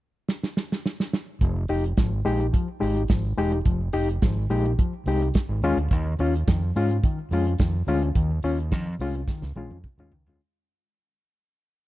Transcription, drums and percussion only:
0.29 snare
0.43 snare
0.57 snare
0.72 snare
0.86 snare
1.00 snare
1.13 snare
1.41 kick, closed hi-hat
1.68 open hi-hat
1.86 closed hi-hat
1.97 kick, snare, closed hi-hat
2.26 open hi-hat
2.41 closed hi-hat
2.54 kick, closed hi-hat
2.82 open hi-hat
2.97 closed hi-hat
3.08 kick, snare, closed hi-hat
3.38 open hi-hat
3.52 closed hi-hat
3.65 kick, closed hi-hat
3.93 open hi-hat
4.10 closed hi-hat
4.22 kick, snare, closed hi-hat
4.50 open hi-hat
4.66 closed hi-hat
4.79 kick, closed hi-hat
5.07 open hi-hat
5.21 closed hi-hat
5.34 kick, snare, closed hi-hat
5.63 open hi-hat
5.78 closed hi-hat
5.91 kick, closed hi-hat
6.19 open hi-hat
6.36 closed hi-hat
6.48 kick, snare, closed hi-hat
6.76 open hi-hat
6.91 closed hi-hat
7.04 kick, closed hi-hat
7.32 open hi-hat
7.47 closed hi-hat
7.58 kick, snare, closed hi-hat
7.88 open hi-hat
8.02 closed hi-hat
8.15 kick, closed hi-hat
8.43 open hi-hat
8.60 closed hi-hat
8.72 kick, snare, closed hi-hat
9.00 open hi-hat
9.15 closed hi-hat
9.27 kick, snare
9.42 snare
9.56 high tom
9.71 high tom
9.84 kick, mid tom
9.99 mid tom
10.12 floor tom
10.27 floor tom

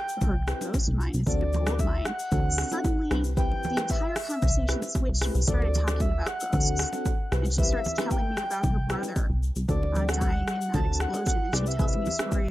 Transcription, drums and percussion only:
0.09 shaker
0.21 kick, low bongo, low conga, shaker
0.47 cross-stick, shaker
0.61 low bongo, shaker
0.74 kick, high bongo, shaker
1.01 shaker
1.14 shaker
1.27 kick, low conga, shaker
1.41 low bongo
1.53 high bongo, low conga, shaker
1.67 cross-stick, low bongo, shaker
1.79 kick, high bongo, shaker
2.05 cross-stick, shaker
2.19 shaker
2.32 kick, low bongo, low conga, shaker
2.58 cross-stick, shaker
2.72 low bongo, shaker
2.84 kick, high bongo, shaker
3.11 cross-stick, shaker
3.24 shaker
3.37 kick, low conga, shaker
3.51 low bongo
3.63 high bongo, low conga, shaker
3.77 cross-stick, low bongo, shaker
3.89 kick, high bongo, shaker
4.16 cross-stick, open hi-hat, shaker
4.30 shaker
4.42 kick, low bongo, low conga, shaker
4.68 cross-stick, shaker
4.82 low bongo, shaker
4.95 kick, high bongo, shaker
5.21 cross-stick, open hi-hat, shaker
5.35 shaker
5.48 kick, low conga, shaker
5.62 low bongo
5.74 high bongo, low conga, shaker
5.88 cross-stick, low bongo, shaker
6.00 kick, high bongo, shaker
6.26 cross-stick, shaker
6.40 shaker
6.53 kick, low bongo, low conga, shaker
6.79 cross-stick, shaker
6.93 low bongo, shaker
7.05 kick, high bongo, shaker
7.32 cross-stick, shaker
7.45 shaker
7.58 kick, low conga, shaker
7.73 low bongo
7.84 high bongo, low conga, shaker
7.98 cross-stick, low bongo, shaker
8.11 kick, high bongo, shaker
8.37 cross-stick, shaker
8.51 shaker
8.63 kick, low bongo, low conga, shaker
8.90 cross-stick, shaker
9.03 low bongo, shaker
9.16 kick, high bongo, shaker
9.43 shaker
9.56 shaker
9.69 kick, low conga, shaker
9.83 low bongo
9.95 high bongo, low conga, shaker
10.09 cross-stick, low bongo, shaker
10.21 kick, high bongo, shaker
10.48 cross-stick, shaker
10.61 shaker
10.74 kick, low bongo, low conga, shaker
11.00 cross-stick, shaker
11.14 low bongo, shaker
11.26 kick, high bongo, shaker
11.53 cross-stick, shaker
11.66 shaker
11.79 kick, low conga, shaker
11.93 low bongo
12.05 high bongo, low conga, shaker
12.19 cross-stick, low bongo, shaker
12.32 kick, high bongo, shaker

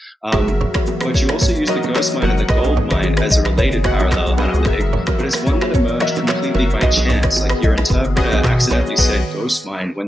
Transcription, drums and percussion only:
0.32 finger snap, kick, cross-stick, low conga, shaker
0.48 low bongo, shaker
0.61 low bongo, low conga
0.74 finger snap, kick, cross-stick, high bongo, shaker
0.86 high bongo, shaker
1.01 finger snap, cross-stick, shaker
1.14 kick, shaker
1.29 finger snap, cross-stick, shaker
1.41 kick, low conga, shaker
1.55 shaker
1.67 finger snap, cross-stick, shaker
1.83 high bongo, low bongo, shaker
1.95 finger snap, cross-stick, clap, high bongo, shaker
2.10 shaker
2.22 low bongo
2.38 shaker
2.49 finger snap, kick, cross-stick, low conga, shaker
2.64 low bongo, shaker
2.77 low bongo, low conga
2.91 finger snap, kick, cross-stick, high bongo, shaker
3.03 high bongo, shaker
3.17 finger snap, cross-stick, shaker
3.30 kick, shaker
3.45 finger snap, cross-stick, shaker
3.58 kick, low conga, shaker
3.72 shaker
3.84 finger snap, kick, cross-stick, shaker
3.99 high bongo, low bongo, shaker
4.11 finger snap, kick, cross-stick, clap, high bongo, shaker
4.27 shaker
4.38 low bongo
4.54 shaker
4.65 finger snap, kick, cross-stick, low conga, shaker
4.80 low bongo, shaker
4.93 low bongo, low conga
5.07 finger snap, kick, cross-stick, high bongo, shaker
5.19 high bongo, shaker
5.33 finger snap, cross-stick, shaker
5.46 kick, shaker
5.61 finger snap, cross-stick, shaker
5.74 kick, low conga, shaker
5.88 shaker
6.00 finger snap, cross-stick, shaker
6.16 high bongo, low bongo, shaker
6.28 finger snap, cross-stick, clap, high bongo, shaker
6.43 shaker
6.55 low bongo
6.70 shaker
6.81 finger snap, kick, cross-stick, low conga, shaker
6.97 low bongo, shaker
7.10 open hi-hat, low bongo, low conga, shaker
7.23 finger snap, kick, cross-stick, high bongo, shaker
7.35 high bongo, shaker
7.49 finger snap, cross-stick, shaker
7.63 kick, shaker
7.77 finger snap, cross-stick, shaker
7.90 kick, low conga, shaker
8.04 shaker
8.17 finger snap, kick, cross-stick, open hi-hat, shaker
8.32 high bongo, low bongo, shaker
8.44 finger snap, kick, cross-stick, clap, high bongo, shaker
8.59 shaker
8.70 low bongo, shaker
8.86 shaker
8.98 kick, crash, low conga

